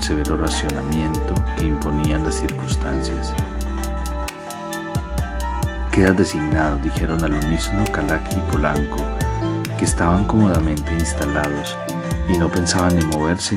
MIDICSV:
0, 0, Header, 1, 5, 480
1, 0, Start_track
1, 0, Key_signature, -1, "minor"
1, 0, Tempo, 895522
1, 1814, Time_signature, 4, 2, 24, 8
1, 7050, End_track
2, 0, Start_track
2, 0, Title_t, "Analog synth pad"
2, 0, Program_c, 0, 89
2, 0, Note_on_c, 0, 74, 78
2, 0, Note_on_c, 0, 79, 70
2, 0, Note_on_c, 0, 81, 76
2, 0, Note_on_c, 0, 88, 86
2, 1796, Note_off_c, 0, 79, 0
2, 1796, Note_off_c, 0, 81, 0
2, 1815, Note_on_c, 0, 83, 71
2, 1816, Note_on_c, 0, 80, 70
2, 3713, Note_off_c, 0, 88, 0
2, 3715, Note_off_c, 0, 83, 0
2, 3716, Note_off_c, 0, 80, 0
2, 3735, Note_on_c, 0, 79, 74
2, 3736, Note_on_c, 0, 81, 69
2, 3736, Note_on_c, 0, 88, 85
2, 5634, Note_off_c, 0, 74, 0
2, 5636, Note_off_c, 0, 79, 0
2, 5636, Note_off_c, 0, 81, 0
2, 5636, Note_off_c, 0, 88, 0
2, 5651, Note_on_c, 0, 86, 88
2, 5652, Note_on_c, 0, 72, 79
2, 5652, Note_on_c, 0, 81, 72
2, 5653, Note_on_c, 0, 74, 70
2, 7050, Note_off_c, 0, 72, 0
2, 7050, Note_off_c, 0, 74, 0
2, 7050, Note_off_c, 0, 81, 0
2, 7050, Note_off_c, 0, 86, 0
2, 7050, End_track
3, 0, Start_track
3, 0, Title_t, "FM electric piano"
3, 0, Program_c, 1, 5
3, 0, Control_c, 1, 64, 127
3, 0, Note_on_c, 1, 57, 80
3, 0, Note_on_c, 1, 69, 101
3, 124, Note_off_c, 1, 57, 0
3, 131, Note_on_c, 1, 57, 54
3, 133, Note_on_c, 1, 58, 46
3, 136, Note_on_c, 1, 62, 50
3, 137, Note_on_c, 1, 64, 57
3, 366, Note_on_c, 1, 70, 98
3, 372, Note_off_c, 1, 58, 0
3, 378, Note_on_c, 1, 58, 82
3, 384, Note_off_c, 1, 69, 0
3, 452, Note_off_c, 1, 57, 0
3, 454, Note_off_c, 1, 62, 0
3, 455, Note_off_c, 1, 64, 0
3, 835, Note_off_c, 1, 58, 0
3, 846, Note_on_c, 1, 69, 99
3, 857, Note_on_c, 1, 57, 76
3, 865, Note_off_c, 1, 70, 0
3, 1189, Note_off_c, 1, 69, 0
3, 1194, Note_off_c, 1, 57, 0
3, 1207, Note_on_c, 1, 67, 95
3, 1218, Note_on_c, 1, 55, 76
3, 1555, Note_off_c, 1, 55, 0
3, 1569, Note_on_c, 1, 64, 79
3, 1579, Note_on_c, 1, 52, 59
3, 1581, Note_off_c, 1, 67, 0
3, 1813, Note_on_c, 1, 56, 54
3, 1816, Note_on_c, 1, 62, 51
3, 1819, Note_on_c, 1, 66, 60
3, 1822, Control_c, 1, 64, 0
3, 1900, Control_c, 1, 64, 127
3, 2512, Note_off_c, 1, 56, 0
3, 2514, Note_off_c, 1, 62, 0
3, 2515, Note_off_c, 1, 66, 0
3, 2990, Note_off_c, 1, 64, 0
3, 2995, Note_off_c, 1, 52, 0
3, 3730, Note_on_c, 1, 64, 83
3, 3733, Note_on_c, 1, 55, 54
3, 3736, Note_on_c, 1, 62, 51
3, 3738, Note_off_c, 1, 64, 0
3, 3738, Note_on_c, 1, 64, 64
3, 3740, Note_on_c, 1, 52, 68
3, 3742, Control_c, 1, 64, 0
3, 3822, Control_c, 1, 64, 127
3, 4053, Note_off_c, 1, 55, 0
3, 4054, Note_off_c, 1, 62, 0
3, 4056, Note_off_c, 1, 64, 0
3, 4158, Note_off_c, 1, 52, 0
3, 4168, Note_on_c, 1, 66, 68
3, 4208, Note_on_c, 1, 67, 99
3, 4210, Note_off_c, 1, 66, 0
3, 4218, Note_on_c, 1, 55, 76
3, 4670, Note_off_c, 1, 67, 0
3, 4675, Note_off_c, 1, 55, 0
3, 4686, Note_on_c, 1, 69, 102
3, 4698, Note_on_c, 1, 57, 82
3, 5035, Note_off_c, 1, 57, 0
3, 5045, Note_on_c, 1, 64, 89
3, 5058, Note_on_c, 1, 52, 72
3, 5061, Note_off_c, 1, 69, 0
3, 5357, Note_off_c, 1, 52, 0
3, 5369, Note_on_c, 1, 67, 57
3, 5382, Note_off_c, 1, 64, 0
3, 5407, Note_on_c, 1, 65, 75
3, 5410, Note_off_c, 1, 67, 0
3, 5419, Note_on_c, 1, 53, 66
3, 5660, Control_c, 1, 64, 0
3, 5748, Control_c, 1, 64, 127
3, 6109, Note_off_c, 1, 65, 0
3, 6115, Note_off_c, 1, 53, 0
3, 6364, Note_on_c, 1, 64, 91
3, 6369, Note_on_c, 1, 53, 52
3, 6372, Note_on_c, 1, 60, 48
3, 6375, Note_off_c, 1, 64, 0
3, 6376, Note_on_c, 1, 64, 57
3, 6377, Note_on_c, 1, 52, 69
3, 6599, Note_off_c, 1, 52, 0
3, 6603, Note_on_c, 1, 65, 101
3, 6609, Note_off_c, 1, 53, 0
3, 6615, Note_on_c, 1, 53, 78
3, 6692, Note_off_c, 1, 60, 0
3, 6694, Note_off_c, 1, 64, 0
3, 7050, Note_off_c, 1, 53, 0
3, 7050, Note_off_c, 1, 65, 0
3, 7050, End_track
4, 0, Start_track
4, 0, Title_t, "808-style bass"
4, 0, Program_c, 2, 38
4, 0, Note_on_c, 2, 36, 110
4, 592, Note_off_c, 2, 36, 0
4, 615, Note_on_c, 2, 36, 102
4, 730, Note_off_c, 2, 36, 0
4, 733, Note_on_c, 2, 36, 108
4, 1079, Note_off_c, 2, 36, 0
4, 1096, Note_on_c, 2, 36, 94
4, 1325, Note_off_c, 2, 36, 0
4, 1336, Note_on_c, 2, 48, 98
4, 1451, Note_off_c, 2, 48, 0
4, 1453, Note_on_c, 2, 36, 99
4, 1799, Note_off_c, 2, 36, 0
4, 1814, Note_on_c, 2, 35, 101
4, 2275, Note_off_c, 2, 35, 0
4, 2654, Note_on_c, 2, 35, 102
4, 3000, Note_off_c, 2, 35, 0
4, 3015, Note_on_c, 2, 35, 99
4, 3245, Note_off_c, 2, 35, 0
4, 3495, Note_on_c, 2, 35, 96
4, 3725, Note_off_c, 2, 35, 0
4, 3734, Note_on_c, 2, 33, 105
4, 4433, Note_off_c, 2, 33, 0
4, 4455, Note_on_c, 2, 40, 103
4, 4570, Note_off_c, 2, 40, 0
4, 4573, Note_on_c, 2, 33, 103
4, 4689, Note_off_c, 2, 33, 0
4, 4696, Note_on_c, 2, 33, 101
4, 4926, Note_off_c, 2, 33, 0
4, 4936, Note_on_c, 2, 45, 100
4, 5166, Note_off_c, 2, 45, 0
4, 5176, Note_on_c, 2, 45, 98
4, 5290, Note_off_c, 2, 45, 0
4, 5293, Note_on_c, 2, 33, 108
4, 5534, Note_on_c, 2, 45, 90
4, 5542, Note_off_c, 2, 33, 0
4, 5648, Note_off_c, 2, 45, 0
4, 5653, Note_on_c, 2, 38, 104
4, 6115, Note_off_c, 2, 38, 0
4, 6492, Note_on_c, 2, 38, 111
4, 6613, Note_off_c, 2, 38, 0
4, 7050, End_track
5, 0, Start_track
5, 0, Title_t, "Drums"
5, 14, Note_on_c, 9, 42, 50
5, 68, Note_off_c, 9, 42, 0
5, 135, Note_on_c, 9, 42, 55
5, 188, Note_off_c, 9, 42, 0
5, 253, Note_on_c, 9, 42, 48
5, 307, Note_off_c, 9, 42, 0
5, 372, Note_on_c, 9, 42, 63
5, 373, Note_on_c, 9, 26, 110
5, 425, Note_off_c, 9, 42, 0
5, 427, Note_off_c, 9, 26, 0
5, 494, Note_on_c, 9, 42, 50
5, 548, Note_off_c, 9, 42, 0
5, 613, Note_on_c, 9, 42, 63
5, 667, Note_off_c, 9, 42, 0
5, 731, Note_on_c, 9, 42, 44
5, 733, Note_on_c, 9, 36, 84
5, 784, Note_off_c, 9, 42, 0
5, 786, Note_off_c, 9, 36, 0
5, 855, Note_on_c, 9, 36, 91
5, 855, Note_on_c, 9, 42, 62
5, 909, Note_off_c, 9, 36, 0
5, 909, Note_off_c, 9, 42, 0
5, 974, Note_on_c, 9, 42, 44
5, 1028, Note_off_c, 9, 42, 0
5, 1095, Note_on_c, 9, 36, 92
5, 1095, Note_on_c, 9, 42, 71
5, 1149, Note_off_c, 9, 36, 0
5, 1149, Note_off_c, 9, 42, 0
5, 1334, Note_on_c, 9, 26, 98
5, 1334, Note_on_c, 9, 42, 62
5, 1387, Note_off_c, 9, 26, 0
5, 1387, Note_off_c, 9, 42, 0
5, 1454, Note_on_c, 9, 36, 90
5, 1454, Note_on_c, 9, 42, 46
5, 1507, Note_off_c, 9, 36, 0
5, 1507, Note_off_c, 9, 42, 0
5, 1814, Note_on_c, 9, 36, 104
5, 1814, Note_on_c, 9, 42, 67
5, 1867, Note_off_c, 9, 42, 0
5, 1868, Note_off_c, 9, 36, 0
5, 1934, Note_on_c, 9, 42, 51
5, 1988, Note_off_c, 9, 42, 0
5, 2055, Note_on_c, 9, 42, 59
5, 2109, Note_off_c, 9, 42, 0
5, 2175, Note_on_c, 9, 42, 49
5, 2228, Note_off_c, 9, 42, 0
5, 2294, Note_on_c, 9, 42, 58
5, 2296, Note_on_c, 9, 26, 110
5, 2348, Note_off_c, 9, 42, 0
5, 2349, Note_off_c, 9, 26, 0
5, 2414, Note_on_c, 9, 42, 49
5, 2468, Note_off_c, 9, 42, 0
5, 2535, Note_on_c, 9, 42, 63
5, 2588, Note_off_c, 9, 42, 0
5, 2653, Note_on_c, 9, 42, 43
5, 2654, Note_on_c, 9, 36, 89
5, 2706, Note_off_c, 9, 42, 0
5, 2708, Note_off_c, 9, 36, 0
5, 2776, Note_on_c, 9, 36, 88
5, 2776, Note_on_c, 9, 42, 66
5, 2830, Note_off_c, 9, 36, 0
5, 2830, Note_off_c, 9, 42, 0
5, 2896, Note_on_c, 9, 42, 42
5, 2950, Note_off_c, 9, 42, 0
5, 3016, Note_on_c, 9, 36, 91
5, 3016, Note_on_c, 9, 42, 70
5, 3069, Note_off_c, 9, 42, 0
5, 3070, Note_off_c, 9, 36, 0
5, 3254, Note_on_c, 9, 26, 99
5, 3254, Note_on_c, 9, 42, 63
5, 3308, Note_off_c, 9, 26, 0
5, 3308, Note_off_c, 9, 42, 0
5, 3374, Note_on_c, 9, 42, 45
5, 3428, Note_off_c, 9, 42, 0
5, 3495, Note_on_c, 9, 36, 87
5, 3548, Note_off_c, 9, 36, 0
5, 3734, Note_on_c, 9, 36, 101
5, 3734, Note_on_c, 9, 42, 67
5, 3788, Note_off_c, 9, 36, 0
5, 3788, Note_off_c, 9, 42, 0
5, 3855, Note_on_c, 9, 42, 50
5, 3909, Note_off_c, 9, 42, 0
5, 3975, Note_on_c, 9, 42, 57
5, 4029, Note_off_c, 9, 42, 0
5, 4094, Note_on_c, 9, 42, 51
5, 4147, Note_off_c, 9, 42, 0
5, 4213, Note_on_c, 9, 42, 61
5, 4214, Note_on_c, 9, 26, 114
5, 4266, Note_off_c, 9, 42, 0
5, 4268, Note_off_c, 9, 26, 0
5, 4335, Note_on_c, 9, 42, 50
5, 4389, Note_off_c, 9, 42, 0
5, 4455, Note_on_c, 9, 42, 65
5, 4508, Note_off_c, 9, 42, 0
5, 4571, Note_on_c, 9, 42, 45
5, 4573, Note_on_c, 9, 36, 91
5, 4625, Note_off_c, 9, 42, 0
5, 4627, Note_off_c, 9, 36, 0
5, 4695, Note_on_c, 9, 36, 89
5, 4695, Note_on_c, 9, 42, 62
5, 4749, Note_off_c, 9, 36, 0
5, 4749, Note_off_c, 9, 42, 0
5, 4813, Note_on_c, 9, 42, 42
5, 4867, Note_off_c, 9, 42, 0
5, 4935, Note_on_c, 9, 36, 88
5, 4935, Note_on_c, 9, 42, 73
5, 4989, Note_off_c, 9, 36, 0
5, 4989, Note_off_c, 9, 42, 0
5, 5172, Note_on_c, 9, 26, 99
5, 5172, Note_on_c, 9, 42, 68
5, 5225, Note_off_c, 9, 26, 0
5, 5225, Note_off_c, 9, 42, 0
5, 5292, Note_on_c, 9, 42, 46
5, 5293, Note_on_c, 9, 36, 97
5, 5345, Note_off_c, 9, 42, 0
5, 5347, Note_off_c, 9, 36, 0
5, 5652, Note_on_c, 9, 42, 70
5, 5653, Note_on_c, 9, 36, 104
5, 5706, Note_off_c, 9, 42, 0
5, 5707, Note_off_c, 9, 36, 0
5, 5773, Note_on_c, 9, 42, 50
5, 5827, Note_off_c, 9, 42, 0
5, 5893, Note_on_c, 9, 42, 57
5, 5947, Note_off_c, 9, 42, 0
5, 6013, Note_on_c, 9, 42, 49
5, 6067, Note_off_c, 9, 42, 0
5, 6131, Note_on_c, 9, 42, 60
5, 6133, Note_on_c, 9, 26, 109
5, 6185, Note_off_c, 9, 42, 0
5, 6186, Note_off_c, 9, 26, 0
5, 6252, Note_on_c, 9, 42, 49
5, 6306, Note_off_c, 9, 42, 0
5, 6372, Note_on_c, 9, 42, 65
5, 6426, Note_off_c, 9, 42, 0
5, 6491, Note_on_c, 9, 42, 46
5, 6493, Note_on_c, 9, 36, 89
5, 6545, Note_off_c, 9, 42, 0
5, 6546, Note_off_c, 9, 36, 0
5, 6615, Note_on_c, 9, 42, 62
5, 6669, Note_off_c, 9, 42, 0
5, 6734, Note_on_c, 9, 42, 42
5, 6787, Note_off_c, 9, 42, 0
5, 6853, Note_on_c, 9, 42, 42
5, 6907, Note_off_c, 9, 42, 0
5, 6914, Note_on_c, 9, 42, 50
5, 6968, Note_off_c, 9, 42, 0
5, 6974, Note_on_c, 9, 42, 58
5, 7028, Note_off_c, 9, 42, 0
5, 7033, Note_on_c, 9, 42, 72
5, 7050, Note_off_c, 9, 42, 0
5, 7050, End_track
0, 0, End_of_file